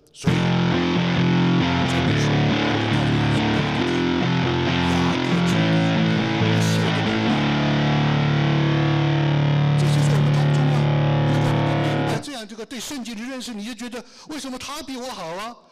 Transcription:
0.27 0.71 F2 medium
0.27 0.72 C3 medium
0.27 0.73 F3 loud
0.72 0.94 F2 medium
0.72 0.95 C3 medium
0.72 0.96 F3 medium
0.95 1.15 F2 medium
0.95 1.16 C3 medium
0.95 1.16 F3 medium
1.16 1.59 F2 medium
1.16 1.60 C3 medium
1.16 1.61 F3 loud
1.60 1.82 F2 medium
1.60 1.83 C3 medium
1.60 1.84 F3 medium
1.83 2.04 F2 medium
1.83 2.04 C3 medium
1.83 2.04 F3 medium
2.07 2.48 D2 medium
2.07 2.49 A2 loud
2.07 2.51 D3 loud
2.49 2.70 D2 medium
2.49 2.71 A2 loud
2.49 2.72 D3 medium
2.71 2.90 D2 medium
2.71 2.90 A2 medium
2.71 2.92 D3 medium
2.91 3.35 D2 medium
2.91 3.36 A2 loud
2.91 3.36 D3 loud
3.36 3.56 D2 medium
3.36 3.58 A2 medium
3.36 3.58 D3 medium
3.57 3.78 D2 medium
3.57 3.79 A2 medium
3.57 3.79 D3 medium
3.78 4.20 F2 medium
3.78 4.22 C3 medium
3.78 4.21 F3 loud
4.21 4.42 F2 medium
4.21 4.43 C3 medium
4.21 4.44 F3 medium
4.43 4.66 F2 medium
4.43 4.66 C3 medium
4.43 4.67 F3 loud
4.67 5.09 F2 medium
4.67 5.10 C3 medium
4.67 5.12 F3 loud
5.10 5.30 F2 medium
5.10 5.30 C3 loud
5.10 5.31 F3 loud
5.31 5.52 F2 medium
5.31 5.52 C3 medium
5.31 5.53 F3 medium
5.52 5.95 A2 loud
5.52 5.96 E3 loud
5.52 5.96 A3 loud
5.96 6.15 A2 medium
5.96 6.17 E3 loud
5.96 6.18 A3 loud
6.16 6.38 A2 medium
6.16 6.40 E3 medium
6.16 6.40 A3 medium
6.40 6.83 A2 loud
6.40 6.85 E3 medium
6.40 6.85 A3 medium
6.84 7.03 A2 medium
6.84 7.04 E3 medium
6.84 7.05 A3 loud
7.04 7.25 A2 medium
7.04 7.26 E3 medium
7.04 7.26 A3 medium
7.26 12.10 D2 loud
7.26 12.13 A2 loud
7.26 12.14 D3 loud

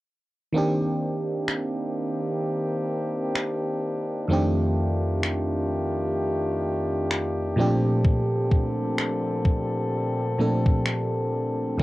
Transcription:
0.52 4.24 D#3 medium
0.52 4.26 D#3 medium
0.52 4.25 A#3 medium
0.52 4.26 A#3 medium
0.52 4.26 C4 medium
0.52 7.54 D4 medium
0.52 4.26 D4 medium
0.52 4.26 G4 medium
0.58 4.27 G4 medium
1.48 finger snap loud
3.35 finger snap loud
4.28 7.53 F2 medium
4.28 7.53 D#3 medium
4.28 7.54 D#3 medium
4.28 7.54 A3 medium
4.28 7.54 C4 medium
4.28 7.54 F4 medium
4.28 11.83 G4 medium
4.32 7.55 D4 medium
4.32 7.55 G4 medium
5.23 finger snap loud
7.11 finger snap loud
7.56 10.34 A#2 medium
7.56 11.83 A#2 medium
7.56 11.76 D3 medium
7.56 10.35 F3 medium
7.56 10.35 A3 medium
7.56 11.76 C4 medium
7.56 10.36 C4 medium
7.56 10.36 D4 medium
7.56 11.76 A4 medium
7.61 10.37 G4 medium
8.05 kick loud
8.51 kick medium
8.98 finger snap loud
9.45 kick medium
10.38 11.79 A#2 medium
10.38 11.80 F3 soft
10.38 11.80 A3 soft
10.38 11.79 C4 soft
10.38 11.80 D4 soft
10.38 11.81 A4 medium
10.66 kick medium
10.86 finger snap loud
11.78 11.83 F2 medium
11.78 11.83 D#3 medium
11.78 11.83 A#3 medium
11.78 kick loud

